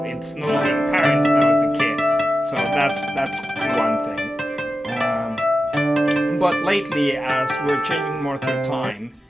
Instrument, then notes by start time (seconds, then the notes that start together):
guzheng
Already playing: E3 C4 E4 G4 A4
0.43 G3 A3
0.49 C4
0.53 D4 E4
0.61 G4 A4
0.65 C5
0.98 E5
1.03 D3 D5
1.25 E5
1.41 E5
1.79 D5
1.98 E5
2.19 E5
2.56 G3 G5
2.65 G5
2.72 G5
2.80 G5
2.89 G5
2.96 G5
3.02 G5
3.08 G5
3.17 G5
3.26 G5
3.33 G5
3.43 G5
3.49 G5
3.56 D4 E4 G5
3.61 G4 A4 G5
3.69 C5
3.73 D5 E5
4.17 D5
4.39 C5
4.58 C5
4.85 A5 C6
4.92 G5
4.96 E5
5.00 D5
5.38 E5
5.73 D3 D5
5.96 C5
6.08 D5
6.16 C5
6.51 D5
6.92 C5
7.29 A4
7.50 G4
7.69 A4
7.90 G4
8.42 C3
8.47 C5
8.83 G3